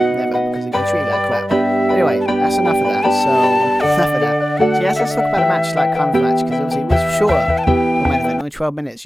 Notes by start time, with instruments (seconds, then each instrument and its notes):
Already playing: nylon-string guitar B2 B3 D#4 F#4, charango B4 D#5 F#5, quena F#5
0.34 charango B4 D#5 F#5
0.54 charango D#5 F#5
0.73 nylon-string guitar G2, charango G4 B4 D5 G5 B5, quena D5
1.12 charango B4 D5 G5 B5
1.32 charango B4 D5 B5
1.49 nylon-string guitar B3 D4 G4, charango G4 B4 D5 G5 B5, quena E5
1.89 charango B4 D5 G5 B5
2.08 charango B4 D5 B5
2.20 quena A5
2.26 nylon-string guitar B3 D4 G4, charango G4 B4 D5 G5 B5, quena G5
2.65 charango B4 D5 G5 B5
2.84 charango B4 D5 B5
3.03 nylon-string guitar B3 D4 G4, charango G4 B4 D5 G5 B5, quena A5
3.43 charango B4 D5 G5 B5
3.62 charango B4 D5 B5
3.80 nylon-string guitar D3, charango A4 D5 F#5, quena D5
4.21 charango A4 D5 F#5
4.40 charango D5 F#5
4.58 nylon-string guitar A3 D4 F#4, charango A4 D5 F#5, quena F#5
4.96 charango A4 D5 F#5, quena E5
5.05 quena D5
5.11 quena E5
5.19 charango D5 F#5
5.36 nylon-string guitar E3, charango E4 G4 B4 E5 G5
5.76 charango E4 B4 E5 G5
5.95 charango E4 B4 G5
6.13 nylon-string guitar B3 E4 G4, charango E4 G4 B4 E5 G5
6.51 charango E4 B4 E5 G5
6.71 charango E4 B4 G5
6.90 nylon-string guitar E3, charango E4 G4 B4 E5 G5, quena E5, bombo low
7.27 charango E4 B4 E5 G5, quena E5, bombo rim, bombo low
7.48 charango E4 B4 G5, bombo low
7.58 quena A5
7.64 nylon-string guitar B3 E4 G4, charango E4 G4 B4 E5 G5, quena G5, bombo low
8.05 charango E4 B4 E5 G5, bombo rim, bombo low
8.24 charango E4 B4 G5